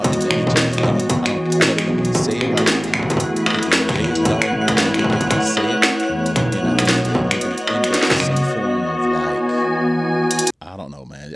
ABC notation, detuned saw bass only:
X:1
M:4/4
L:1/16
Q:"Swing 16ths" 1/4=114
K:Alyd
V:1 name="Detuned saw bass" clef=bass
E,,, z E,,,3 E,,, E,,, z6 z B,,,2 | A,,, z A,,,3 A,,, A,,, z6 z E,,2 | A,,, z A,,,3 A,,, A,,, z6 z E,,2 | B,,, z B,,,3 B,,, B,,, z6 z F,,,2 |
z16 |]